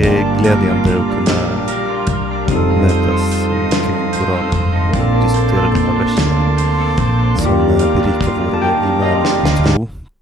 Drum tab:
HH |x-x-x-x-x-x-|x-x-x-x-x-x-|x-x-x-x-x-x-|x-x-x-------|
SD |------o-----|------o-----|------o-----|---------ooo|
BD |o---o-----o-|o---------o-|o---o-----o-|o---o-------|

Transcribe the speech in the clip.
är glädjande att kunna mötas omkring Koranen och diskutera de här verserna som eh, berikar vår iman och vår tro.